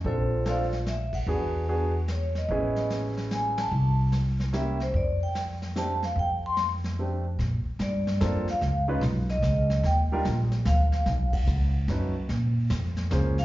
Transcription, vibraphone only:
X:1
M:3/4
L:1/8
Q:"Swing" 1/4=147
K:Bblyd
V:1 name="Vibraphone"
[CFAc]2 [Fcdf] z e _g- | _g2 z2 _d _e- | _e2 z2 ^g a- | a2 z2 e c |
d g z2 a f | g c' z4 | z2 d3 f- | f z2 _e3 |
g2 z2 f2- | f ^f2 z3 | z4 z f |]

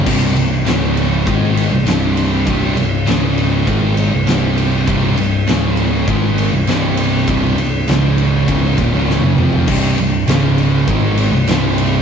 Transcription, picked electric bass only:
X:1
M:4/4
L:1/16
Q:1/4=100
K:Cm
V:1 name="Picked electric bass" clef=bass
C,,,2 C,,,2 _D,,,4 A,,,3 C,,, C,,,4 | C,,,2 C,,,2 _D,,,4 A,,,3 C,,, C,,,4 | C,,,2 C,,,2 _D,,,4 A,,,3 C,,, C,,,4 | C,,,2 C,,,2 _D,,,4 D,,,2 E,,, D,,,2 ^F,,, =F,,,2 |
C,,,2 C,,,2 _D,,,4 A,,,3 C,,, C,,,4 |]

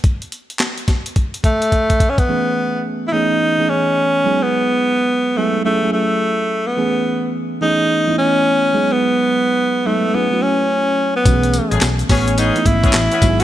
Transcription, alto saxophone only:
X:1
M:4/4
L:1/16
Q:"Swing 16ths" 1/4=107
K:Alyd
V:1 name="Alto saxophone"
z8 z2 A,4- A,/2 C/2 B,- | B,4 z3/2 E/2 D4 C4- C B,- | B,6 A,2 A,2 A,4- A, B,- | B,4 z2 D4 C4- C B,- |
B,6 A,2 B,2 C4- C B,- | B,4 z2 C2 D2 E4- E z |]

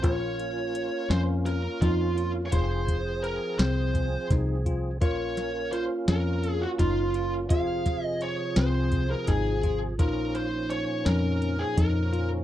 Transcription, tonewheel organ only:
X:1
M:7/8
L:1/8
Q:1/4=84
K:Bbm
V:1 name="Tonewheel organ"
[B,DF]6- [B,DF] | [F,CA]6- [F,CA] | [B,DF]6- [B,DF] | [C,F,A]6- [C,F,A] |
[B,,F,D]6- [B,,F,D] |]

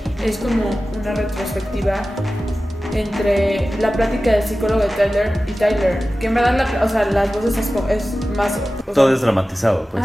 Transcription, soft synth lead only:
X:1
M:4/4
L:1/16
Q:"Swing 16ths" 1/4=136
K:Blyd
V:1 name="Soft synth lead"
z8 z d4- d d2 | f2 d3 z8 z3 | z8 z d4- d d2 | z2 e e z6 z c c z3 |
z8 z d4- d d2 |]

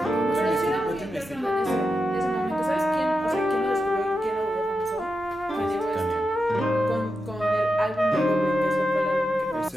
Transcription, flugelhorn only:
X:1
M:4/4
L:1/8
Q:"Swing" 1/4=74
K:F
V:1 name="Flugelhorn"
A2 z G _G2 _E2 | G2 A2 F G A B | c z _e e c3 _E |]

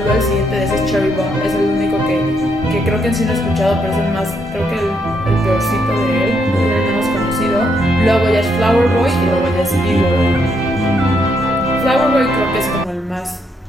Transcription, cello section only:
X:1
M:12/8
L:1/8
Q:3/8=94
K:Em
V:1 name="Cello section" clef=bass
C, C, z C, C, C, C, C, z C, C, C, | E,, E,, z E,, E,, E,, E,, E,, z E,, E,, E,, | [K:Am] A,,3 A,,3 A,,3 A,,3 | F,,3 F,,3 F,,3 F,,3 |
C,,3 C,,3 C,,3 C,,3 |]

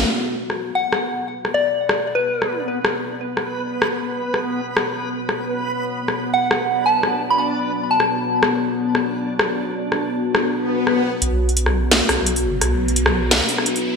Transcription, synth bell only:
X:1
M:4/4
L:1/16
Q:"Swing 16ths" 1/4=172
K:Bm
V:1 name="Synth bell"
z8 f4 z4 | z d2 z4 z B4 z4 | z16 | z16 |
z8 f4 z2 a2 | z3 b b z4 z a6 | z16 | z16 |
z16 | z16 |]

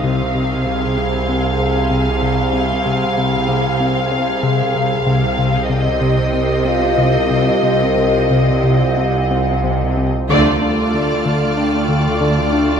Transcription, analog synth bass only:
X:1
M:4/4
L:1/8
Q:1/4=94
K:Cm
V:1 name="Analog synth bass" clef=bass
C, C, C, C, C C C, C, | C, C, C, C, C C C, C, | C, C, C, C, C C C, C, | C, C, C, C, C C C, C, |
[K:Dphr] D, D D, D, D D, D, D |]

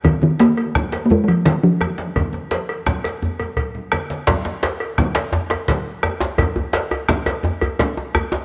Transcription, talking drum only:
X:1
M:12/8
L:1/16
Q:3/8=114
K:Bbdor
V:1 name="Talking drum" clef=bass
E,2 E,2 B,6- B,3/2 B,/2 A,3/2 A,/2 F,2 E,2 F,4- F,/2 z3/2 | z24 | z24 | z24 |]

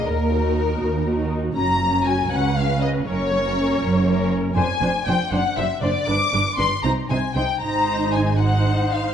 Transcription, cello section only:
X:1
M:6/8
L:1/8
Q:3/8=79
K:Gb
V:1 name="Cello section" clef=bass
E,,3 E,,3 | G,,3 D,,3 | G,,3 G,,3 | [K:Ablyd] F,, F,, F,, ^F,, F,, F,, |
G,, G,, G,, C, C, C, | A,,6 |]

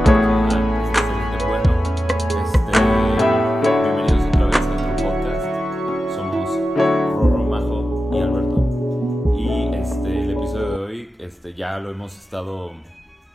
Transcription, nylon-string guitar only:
X:1
M:4/4
L:1/16
Q:"Swing 16ths" 1/4=67
K:Bdor
V:1 name="Nylon-string guitar"
A,2 C2 G2 B2 C2 G2 A,2 C2 | D,2 F,2 B, C E2 F,2 C2 E2 F,2 | B, G c G c G c G B, G c G c G c G |]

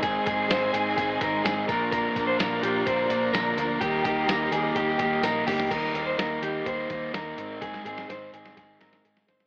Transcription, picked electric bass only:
X:1
M:4/4
L:1/8
Q:1/4=126
K:Eb
V:1 name="Picked electric bass" clef=bass
A,,, A,,, A,,, A,,, A,,, A,,, A,,, B,,,- | B,,, B,,, B,,, B,,, B,,, B,,, B,,, D,, | E,, E,, E,, E,, E,, E,, B,,, D,, | E,, E,, E,, E,, E,, E,, E,, A,,,- |
A,,, A,,, A,,, A,,, A,,, A,,, A,,, G,,, |]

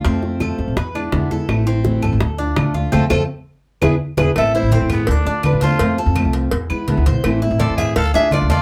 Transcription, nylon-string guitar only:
X:1
M:4/4
L:1/8
Q:1/4=167
K:Ephr
V:1 name="Nylon-string guitar"
z8 | z8 | z8 | [K:Am] e c A ^G A2 B c- |
c z6 z | z2 d e f e d d |]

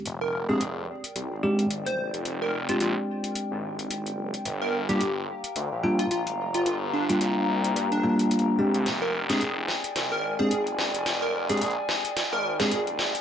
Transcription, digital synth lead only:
X:1
M:4/4
L:1/16
Q:"Swing 16ths" 1/4=109
K:Fdor
V:1 name="Digital synth lead"
z B2 A2 z8 c2 z | z B2 F F z8 z3 | z B2 G2 z6 F F z2 F | F z D2 z4 z D6 z |
z B2 A2 z4 B2 A2 z3 | z B2 A2 z4 B2 A2 z3 |]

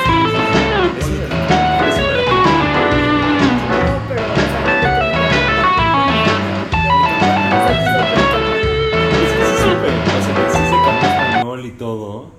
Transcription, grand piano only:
X:1
M:4/4
L:1/8
Q:"Swing" 1/4=126
K:Amix
V:1 name="Grand piano"
z6 z [^G,B,DEF] | z3 [^G,B,DEF]3 z [A,B,CEF] | z3 [A,B,CEG]3 z2 | z6 z [A,B,CEG] |
z6 z [A,B,CEG] | [A,B,CEG] z2 [A,B,CEG]3 z2 |]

